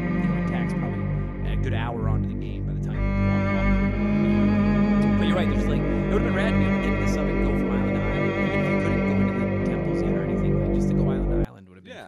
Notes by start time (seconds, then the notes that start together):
Already playing: G1 F3 G4
2.93 G3
3.89 G#3
5.79 G3
7.69 G3
9.60 F3